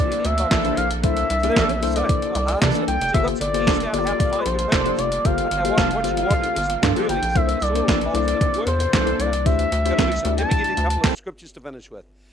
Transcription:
Already playing: analog synth pad C3 E3 A#3 D4 A4, tine electric piano A#3 D4 E4 A4 C5, analog synth lead D5
0.12 closed hi-hat
0.25 analog synth bass D2, analog synth lead E5, closed hi-hat
0.38 closed hi-hat
0.51 analog synth bass A#1, analog polysynth E3 D4 A4, kick, snare, clap, closed hi-hat
0.64 tine electric piano A#3 D4 E4 A4 C5, closed hi-hat
0.77 analog synth bass A#1, analog synth lead F5, closed hi-hat
0.91 closed hi-hat
1.03 analog synth bass C2, tine electric piano A#3 D4 E4 A4 C5, analog synth lead E5, kick, closed hi-hat
1.17 closed hi-hat
1.30 analog synth bass C2, closed hi-hat
1.43 tine electric piano A#3 D4 E4 A4 D5, closed hi-hat
1.56 analog synth bass A#1, analog polysynth E3 D4 A4, kick, snare, clap, closed hi-hat
1.69 closed hi-hat
1.82 analog synth bass C2, tine electric piano A#3 D4 E4 A4 C5, closed hi-hat
1.96 analog synth lead D5, closed hi-hat
2.09 kick, closed hi-hat
2.22 closed hi-hat
2.35 analog synth bass C2, closed hi-hat
2.48 closed hi-hat
2.62 analog synth bass C3, analog polysynth E3 D4 A4, kick, snare, clap, closed hi-hat
2.74 tine electric piano A#3 D4 E4 A4 D5, closed hi-hat
2.88 analog synth bass C2, analog synth lead G5, closed hi-hat
3.01 analog synth bass F1, closed hi-hat
3.14 analog synth bass G1, analog synth pad C3 G3 A#3 F4, tine electric piano A#3 F4 G4 A4 C5, analog synth lead E5, kick, closed hi-hat
3.28 closed hi-hat
3.41 analog synth bass G1, analog synth lead D5, closed hi-hat
3.53 tine electric piano A#3 F4 G4 A4 C5, closed hi-hat
3.67 analog synth bass F1, analog polysynth F3 D4 A4, kick, snare, clap, closed hi-hat
3.80 closed hi-hat
3.93 analog synth bass G1, tine electric piano A#3 F4 G4 A4 D5, analog synth lead D5, closed hi-hat
4.07 closed hi-hat
4.20 kick, closed hi-hat
4.33 closed hi-hat
4.40 analog synth lead B4
4.46 analog synth bass A#1, analog synth lead C5, closed hi-hat
4.59 closed hi-hat
4.72 analog synth bass F1, analog polysynth F3 D4 A4, kick, snare, clap, closed hi-hat
4.85 tine electric piano A#3 F4 G4 A4 D5, closed hi-hat
4.99 analog synth bass F1, analog synth lead D5, closed hi-hat
5.12 closed hi-hat
5.24 analog synth bass G1, tine electric piano A#3 F4 G4 A4 C5, analog synth pad F4, analog synth lead F5, kick, closed hi-hat
5.38 closed hi-hat
5.51 analog synth bass G1, closed hi-hat
5.64 tine electric piano A#3 F4 G4 A4 C5, closed hi-hat
5.77 analog synth bass F1, analog polysynth F3 D4 A4, kick, snare, clap, closed hi-hat
5.91 closed hi-hat
6.04 analog synth bass G1, tine electric piano A#3 F4 G4 A4 C5, closed hi-hat
6.17 analog synth lead F5, closed hi-hat
6.31 kick, closed hi-hat
6.44 closed hi-hat
6.56 analog synth bass G1, closed hi-hat
6.70 closed hi-hat
6.82 analog synth bass G2, analog polysynth F3 D4 A4, kick, snare, clap, closed hi-hat
6.95 tine electric piano A#3 F4 G4 A4 C5, closed hi-hat
7.09 analog synth bass G1, analog synth lead G5, closed hi-hat
7.22 analog synth bass A#1, closed hi-hat
7.35 analog synth bass C2, analog synth pad C3 E3 D4 A4, tine electric piano A#3 D4 E4 A4 C5, analog synth lead E5, kick, closed hi-hat
7.49 closed hi-hat
7.62 analog synth bass C2, analog synth lead D5, closed hi-hat
7.74 tine electric piano A#3 D4 E4 A4 C5, closed hi-hat
7.88 analog synth bass A#1, analog polysynth E3 D4 A4, kick, snare, clap, closed hi-hat
8.01 closed hi-hat
8.14 analog synth bass C2, tine electric piano A#3 D4 E4 A4 C5, analog synth lead D5, closed hi-hat
8.28 closed hi-hat
8.41 kick, closed hi-hat
8.54 closed hi-hat
8.67 analog synth bass E2, analog synth lead C5, closed hi-hat
8.80 closed hi-hat
8.93 analog synth bass C2, analog polysynth E3 D4 A4, analog synth lead C5, kick, snare, clap, closed hi-hat
9.06 tine electric piano A#3 D4 E4 A4 C5, closed hi-hat
9.19 analog synth bass C2, analog synth lead D5, closed hi-hat
9.33 closed hi-hat
9.45 analog synth bass D2, analog synth pad G3 A3, tine electric piano A3 D4 E4 G4 C5, analog synth lead E5, kick, closed hi-hat
9.59 closed hi-hat
9.72 analog synth bass D2, closed hi-hat
9.85 tine electric piano A3 D4 E4 G4 C5, closed hi-hat
9.99 analog synth bass C2, analog polysynth E3 C4 A4, kick, snare, clap, closed hi-hat
10.12 closed hi-hat
10.25 analog synth bass D2, tine electric piano A3 D4 E4 G4 D5, closed hi-hat
10.38 analog synth lead A5, closed hi-hat
10.51 kick, closed hi-hat
10.64 closed hi-hat
10.77 analog synth bass D2, closed hi-hat
10.90 closed hi-hat
11.04 analog polysynth E3 C4 A4, kick, snare, clap, closed hi-hat

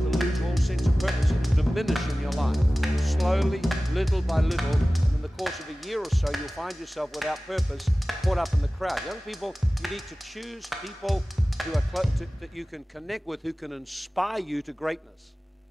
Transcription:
Already playing: detuned saw bass B1, ambient pad D3 B3 F#4 A4
0.13 detuned saw bass B1, closed hi-hat, low bongo
0.21 finger snap
0.35 closed hi-hat
0.57 kick, closed hi-hat
0.79 closed hi-hat
0.86 kick, low bongo
1.00 closed hi-hat
1.08 finger snap
1.23 kick, closed hi-hat
1.30 low bongo
1.44 closed hi-hat
1.52 kick
1.66 low bongo
1.88 detuned saw bass B1, closed hi-hat, low bongo
1.96 finger snap
2.10 closed hi-hat
2.32 closed hi-hat
2.40 detuned saw bass D2
2.54 closed hi-hat
2.62 kick
2.76 closed hi-hat
2.83 finger snap
2.98 closed hi-hat
3.20 closed hi-hat
3.42 closed hi-hat, low bongo
3.64 detuned saw bass B1, closed hi-hat, low bongo
3.71 finger snap
3.85 closed hi-hat
4.07 kick, closed hi-hat
4.29 closed hi-hat
4.37 detuned saw bass F#1, kick, low bongo
4.51 closed hi-hat
4.59 detuned saw bass B1, finger snap
4.73 kick, closed hi-hat
4.81 detuned saw bass E2, low bongo
4.95 closed hi-hat
5.03 kick
5.39 closed hi-hat
5.46 finger snap
5.61 closed hi-hat
5.83 closed hi-hat
6.05 closed hi-hat
6.12 kick
6.27 closed hi-hat
6.34 finger snap
6.48 closed hi-hat
6.70 closed hi-hat
6.92 closed hi-hat
7.14 closed hi-hat
7.22 finger snap
7.36 closed hi-hat
7.58 kick, closed hi-hat
7.80 closed hi-hat
7.87 kick
8.02 closed hi-hat
8.09 finger snap
8.24 kick, closed hi-hat
8.46 closed hi-hat
8.53 kick
8.90 closed hi-hat
8.97 finger snap
9.11 closed hi-hat
9.33 closed hi-hat
9.55 closed hi-hat
9.63 kick
9.77 closed hi-hat
9.85 finger snap
9.99 closed hi-hat
10.21 closed hi-hat
10.43 closed hi-hat
10.64 closed hi-hat
10.72 finger snap
10.87 closed hi-hat
11.09 kick, closed hi-hat
11.31 closed hi-hat
11.38 kick
11.53 closed hi-hat
11.60 finger snap
11.74 kick, closed hi-hat
11.96 closed hi-hat
12.04 kick, floor tom

